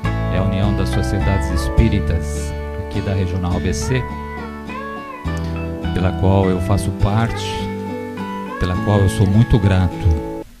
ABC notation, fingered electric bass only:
X:1
M:3/4
L:1/8
Q:1/4=103
K:D
V:1 name="Fingered electric bass" clef=bass
A,,,2 B,,,2 C,,2 | D,,6 | D,,6 | E,,2 E,,2 F,,2 |
G,,6 | A,,6 |]